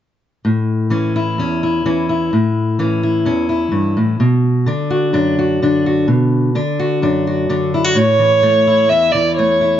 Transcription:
0.45 A2
0.90 E3 C#4
1.16 E4
1.38 E2 C#4
1.63 E4
1.86 E3 C#4
2.09 E4
2.33 A2
2.79 E3 C#4
3.03 E4
3.25 E2 C#4
3.49 E4
3.72 G2
3.97 A2
4.20 B2
4.66 D3 D4
4.91 F#4
5.13 F#2 D4
5.39 F#4
5.62 D3 D4
5.86 F#4
6.08 B2
6.55 D3 D4
6.79 F#4
7.02 F#2 D4
7.27 F#4
7.49 D3 D4
7.74 E4
7.84 F#4
7.95 A2 C#5
8.19 E3
8.43 A3
8.67 E4
8.89 E2 E5
9.12 E3 D5
9.36 A3 C#5
9.61 E4

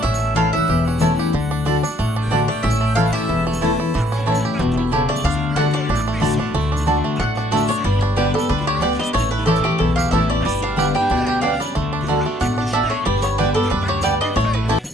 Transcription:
Already playing: A3
0.03 A1 A2 C#4 E5
0.35 E3 A3 C#4 E4 C#5 F5 A5
0.52 C#4 E4 E5
0.68 E1 E2 G4
0.88 C#4
1.00 E3 A3 C#4 E4 C#5 A5
1.19 G4
1.33 D2 D3
1.51 D4
1.65 D3 A3 D4 F#4 D5 A5
1.83 D4 F#4
1.99 A1 A2 A3
2.16 D4
2.31 D3 A3 D4 F#4 D5 A5
2.48 A3 D4 F#4 D5
2.63 A1 A2 C#4 E5
2.81 A3
2.95 E3 A3 C#4 E4 C#5 F5 A5
3.13 G4 E5
3.29 E1 E2 E4
3.47 A3
3.61 E3 A3 C#4 E4 C#5 A5
3.79 C#4 E4
3.94 A1 A2 E3
4.12 C#4
4.26 E3 A3 C#4 E4 C#5 A5
4.45 G4
4.59 E1 B2 A3
4.77 E4
4.91 C#3 A3 E4 G4 C#5 A5
5.09 A3 D5
5.24 D2 D3 D4 F5
5.56 D3 A3 D4 F#4 D5 F#5 A5
5.74 D4 D5
5.89 A1 A2 D4
6.08 A3
6.20 D3 A3 D4 F#4 D5 A5
6.38 D4 F#4
6.54 D2 D3 A3
6.72 D4
6.86 D3 A3 D4 F#4 D5 A5
7.04 A3
7.20 A1 A2 D4 F#5
7.37 D4
7.51 D3 A3 D4 F#4 D5 E5 A5
7.68 D4 F#4 C#5
7.84 G1 G2 G3 D5
8.01 D4 C#5
8.16 D3 G3 B3 G4 B4 D5 G5
8.34 G3 B3 G4 A4
8.49 D2 D3 D4 B4
8.67 G4 C#5
8.81 D3 G3 B3 D4 G4 D5 G5
8.99 G3 B3 G4 D#5
9.13 A1 A2 A3 C#5
9.31 E4 B4
9.46 E3 A3 C#4 E4 G4 A4 C#5 A5
9.63 A3 C#4 E4 G4
9.78 B1 E2 E4 A4
9.96 G4 F5
10.11 A1 E3 A3 C#4 E4 C#5 E5 A5
10.29 A3 C#4 E4 D5
10.45 G1 G2 G3
10.62 D4 F5
10.76 D3 G3 B3 G4 D5 G5
10.94 G3 B3 G4 G5
11.10 D2 B2 D4
11.27 G4 G5
11.41 B3 C#4 D4 G4 D5 F5 G5
11.60 G3 D5
11.75 D2 D3 A3
11.93 D4
12.07 D3 A3 D4 F#4 D5 A5
12.25 A3 D4 F#4
12.41 A1 B2 D4 F#5
12.58 D4
12.73 A2 A3 D4 F#4 D5 E5 A5
12.90 A3 C#5
13.05 G1 G2 G3 D5
13.22 B3 C#5
13.38 D3 G3 B3 D4 G4 B4 D5 G5
13.54 G3 B3 G4 A4
13.70 D2 F#2 D4 B4
13.88 G4 C#5
14.03 G2 G3 B3 G4 D5 G5
14.21 D4 D#5
14.36 A1 A2 A3 C#5
14.54 E4 B4
14.68 E3 A3 C#4 E4 G4 A4 C#5 A5

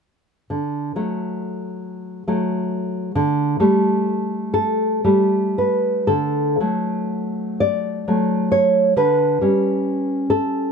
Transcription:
0.50 D3
0.96 F#3 A3
2.28 F#3 A3
3.15 D3
3.60 G3 A3
4.54 A4
5.04 G3 A3
5.58 B4
6.07 D3 A4
6.60 F#3 A3
7.60 D5
8.08 F#3 A3
8.52 C#5
8.96 D3 B4
9.41 G3 C#4
10.30 A4

